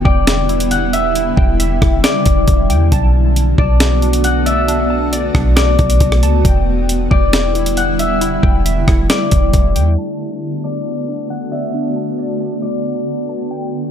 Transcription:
Already playing: ambient pad D3 G3 B3 E4
0.05 808-style bass E1, harp D5, synth keys G5, kick
0.27 snare, closed hi-hat
0.49 synth keys E4, closed hi-hat
0.60 closed hi-hat
0.71 harp F#5, closed hi-hat
0.93 harp E5, synth keys E5, closed hi-hat
1.15 ambient pad C#3, synth keys E4, closed hi-hat
1.37 808-style bass E1, synth keys G5, kick
1.60 synth keys E5, closed hi-hat
1.82 808-style bass E1, synth keys E4, kick, cross-stick
2.04 harp D5, snare, closed hi-hat
2.26 808-style bass E1, kick, closed hi-hat
2.48 808-style bass E1, kick, closed hi-hat
2.70 808-style bass E2, synth keys G5, closed hi-hat
2.92 808-style bass B1, ambient pad A3 B3 F#4, synth keys A5, kick, closed hi-hat
3.36 closed hi-hat
3.58 808-style bass B1, harp D5, synth keys A5, kick
3.80 snare, closed hi-hat
4.02 synth keys D4, closed hi-hat
4.13 closed hi-hat
4.24 harp F#5, closed hi-hat
4.46 synth keys D5, harp E5, closed hi-hat
4.68 synth keys D4, closed hi-hat
4.90 synth keys A5
5.13 synth keys D5, closed hi-hat
5.35 808-style bass B1, synth keys D4, kick, cross-stick
5.56 harp D5, snare, closed hi-hat
5.79 808-style bass B1, kick, closed hi-hat
5.90 closed hi-hat
6.00 808-style bass B1, kick, closed hi-hat
6.12 cross-stick
6.23 808-style bass C#2, synth keys A5, closed hi-hat
6.45 808-style bass E1, ambient pad D3 G3 E4, synth keys G5, kick, closed hi-hat
6.89 closed hi-hat
7.11 808-style bass E1, harp D5, synth keys G5, kick
7.33 snare, closed hi-hat
7.55 synth keys E4, closed hi-hat
7.66 closed hi-hat
7.77 harp F#5, closed hi-hat
7.99 synth keys E5, harp E5, closed hi-hat
8.21 ambient pad A3, synth keys E4, closed hi-hat
8.43 808-style bass E1, synth keys G5, kick
8.66 synth keys E5, closed hi-hat
8.88 808-style bass E1, synth keys E4, kick, cross-stick
9.10 harp D5, snare, closed hi-hat
9.31 808-style bass E1, kick, closed hi-hat
9.53 808-style bass E1, kick, closed hi-hat
9.76 808-style bass E2, synth keys G5, closed hi-hat
9.98 ambient pad D3 A3 B3 F#4, synth keys A5
10.64 harp D5, synth keys A5
11.08 synth keys D4
11.30 harp F#5
11.52 synth keys D5, harp E5
11.74 synth keys D4
11.96 synth keys A5
12.19 synth keys D5
12.41 synth keys D4
12.62 harp D5
13.29 synth keys A5
13.51 ambient pad G3 B3 E4, synth keys G5

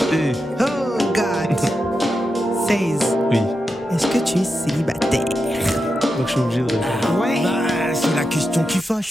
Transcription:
Already playing: grand piano C4, french horn section D4
0.00 fingered electric bass D2, grand piano D3 D4 F#4 A#4, french horn section F#3 C4, tonewheel organ A#3 C4 F#4, snare
0.34 closed hi-hat
0.66 fingered electric bass F1, tonewheel organ F#4, kick, closed hi-hat
0.98 fingered electric bass G1, grand piano G2 A#3 D4 F4 G4, french horn section F3 G3 D4, tonewheel organ G3 A#3, kick, closed hi-hat
1.02 tonewheel organ F4 A#4
1.34 tonewheel organ A4, closed hi-hat
1.67 tonewheel organ C5, kick, closed hi-hat
2.00 fingered electric bass A#1, grand piano A#3 D4 F4 G4, snare, closed hi-hat
2.33 tonewheel organ A#3 F4 A4 A#4, closed hi-hat
2.67 fingered electric bass A#1, tonewheel organ A4, kick, closed hi-hat
3.00 fingered electric bass C2, grand piano C3 A#3 C4 E4 G4, french horn section E3 C4, tonewheel organ A#3 D4 E4 A#4, kick, closed hi-hat
3.35 tonewheel organ G4, closed hi-hat
3.67 tonewheel organ A4, kick, closed hi-hat
4.00 fingered electric bass E2, grand piano A#3 C4 D#4 A#4, tonewheel organ G4, closed hi-hat
4.04 grand piano E4, snare
4.35 tonewheel organ E4, closed hi-hat
4.69 fingered electric bass A#1, kick, closed hi-hat
5.01 fingered electric bass C2, grand piano C3 A#3 C4 E4 G4, tonewheel organ A#3 D4 E4, french horn section D4, kick, closed hi-hat
5.35 closed hi-hat
5.68 tonewheel organ E5, kick, closed hi-hat
6.01 fingered electric bass E2, grand piano A#3 C4 D4 A#4, tonewheel organ D5, snare, closed hi-hat
6.09 grand piano E4
6.33 tonewheel organ C5, closed hi-hat
6.67 fingered electric bass A#1, tonewheel organ A#3 D4 E4 A#4, kick, closed hi-hat
7.01 fingered electric bass C#2, grand piano C#3 A#3 C#4 F4 G#4, french horn section F3 G#3 A#3 C#4, tonewheel organ A#3 D#4 F4, kick, closed hi-hat
7.36 closed hi-hat
7.69 kick, closed hi-hat
8.02 fingered electric bass F2, grand piano A#3 C#4 F4 A#4, snare, closed hi-hat
8.36 tonewheel organ A#3 D#4 F4, closed hi-hat
8.70 fingered electric bass G#1, kick, closed hi-hat

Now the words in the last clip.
Eh, Oh God! 16. oui. Est-ce que tu es célibataire? Donc je suis obligé de répondre. Ouais. Bah, c'est la question qui fâche.